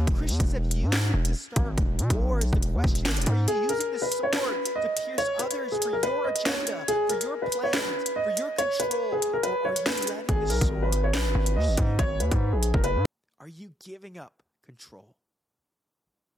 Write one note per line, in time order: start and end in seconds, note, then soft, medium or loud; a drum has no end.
0.07 0.30 E1 loud
0.07 kick loud
0.07 closed hi-hat medium
0.29 0.39 E2 loud
0.29 closed hi-hat medium
0.40 0.84 E1 loud
0.40 kick loud
0.40 closed hi-hat medium
0.71 closed hi-hat medium
0.82 1.12 G#2 loud
0.92 snare loud
0.92 clap loud
0.92 closed hi-hat medium
1.14 1.34 E1 loud
1.25 closed hi-hat medium
1.56 1.77 G#1 loud
1.56 kick loud
1.56 closed hi-hat loud
1.78 2.00 E1 loud
1.78 kick loud
1.78 closed hi-hat medium
1.99 2.10 B2 loud
1.99 closed hi-hat medium
2.10 2.33 B1 loud
2.10 kick loud
2.10 closed hi-hat medium
2.32 2.43 G#1 loud
2.41 2.52 B1 loud
2.41 closed hi-hat medium
2.53 2.75 E1 loud
2.53 kick medium
2.62 closed hi-hat medium
2.74 2.83 E2 loud
2.84 3.07 E1 loud
2.84 kick loud
2.95 closed hi-hat medium
3.05 3.18 G#1 medium
3.05 snare loud
3.05 clap loud
3.05 closed hi-hat soft
3.11 closed hi-hat medium
3.17 3.26 E1 loud
3.17 closed hi-hat medium
3.22 closed hi-hat medium
3.26 3.47 G#2 loud
3.26 closed hi-hat loud
3.48 3.67 G#4 loud
3.48 closed hi-hat medium
3.69 4.00 A#4 medium
3.69 closed hi-hat medium
3.81 closed hi-hat medium
4.02 4.21 B4 medium
4.12 closed hi-hat medium
4.23 4.32 C#5 medium
4.33 4.73 B4 medium
4.33 snare loud
4.33 clap loud
4.33 closed hi-hat medium
4.65 closed hi-hat medium
4.75 5.15 D#5 medium
4.97 closed hi-hat loud
5.18 5.37 C#5 loud
5.18 closed hi-hat medium
5.39 5.70 B4 medium
5.39 closed hi-hat medium
5.51 closed hi-hat medium
5.72 5.91 G#4 medium
5.82 closed hi-hat medium
5.93 6.02 A#4 medium
6.03 6.22 B4 loud
6.03 closed hi-hat medium
6.24 6.44 D#5 medium
6.36 closed hi-hat medium
6.46 6.86 C#5 medium
6.46 snare loud
6.46 clap loud
6.46 closed hi-hat medium
6.67 closed hi-hat loud
6.88 7.08 G#4 loud
6.88 closed hi-hat medium
7.09 7.40 A#4 medium
7.09 closed hi-hat medium
7.21 closed hi-hat medium
7.42 7.61 B4 medium
7.52 closed hi-hat medium
7.63 7.72 C#5 medium
7.73 8.13 B4 medium
7.73 snare loud
7.73 clap loud
7.73 closed hi-hat medium
8.06 closed hi-hat medium
8.16 8.56 D#5 medium
8.37 closed hi-hat loud
8.58 8.78 C#5 loud
8.58 closed hi-hat medium
8.80 9.10 B4 medium
8.80 closed hi-hat medium
8.91 closed hi-hat medium
9.12 9.32 G#4 medium
9.22 closed hi-hat medium
9.33 9.43 A#4 medium
9.43 9.63 B4 loud
9.43 closed hi-hat medium
9.65 9.84 C#5 medium
9.76 closed hi-hat medium
9.86 10.05 B4 medium
9.86 snare loud
9.86 clap loud
9.86 closed hi-hat medium
9.92 closed hi-hat medium
9.97 closed hi-hat medium
10.02 closed hi-hat medium
10.07 closed hi-hat loud
10.29 10.51 G#1 loud
10.29 10.48 G#4 loud
10.29 kick loud
10.29 closed hi-hat medium
10.50 10.61 B1 loud
10.50 10.80 A#4 medium
10.50 closed hi-hat medium
10.61 11.15 G#1 loud
10.61 kick medium
10.61 closed hi-hat medium
10.82 11.02 B4 medium
10.92 closed hi-hat medium
11.04 11.13 C#5 medium
11.14 11.27 A#1 loud
11.14 11.54 B4 medium
11.14 snare loud
11.14 clap loud
11.14 closed hi-hat medium
11.25 11.35 G#1 loud
11.35 11.58 G#1 loud
11.46 closed hi-hat medium
11.56 11.69 D#2 medium
11.56 11.96 D#5 medium
11.68 11.77 G#1 medium
11.77 11.98 G#2 loud
11.77 kick loud
11.77 closed hi-hat loud
11.99 12.22 G#1 loud
11.99 12.18 C#5 loud
11.99 kick loud
11.99 closed hi-hat medium
12.20 12.31 D#2 loud
12.20 12.51 B4 medium
12.20 closed hi-hat medium
12.31 12.54 G#2 loud
12.31 kick loud
12.31 closed hi-hat medium
12.53 12.73 A#1 loud
12.53 12.72 G#4 medium
12.63 closed hi-hat medium
12.74 12.97 F#1 loud
12.74 12.83 A#4 medium
12.74 kick medium
12.84 13.03 B4 loud
12.84 closed hi-hat medium
12.95 13.05 G#2 loud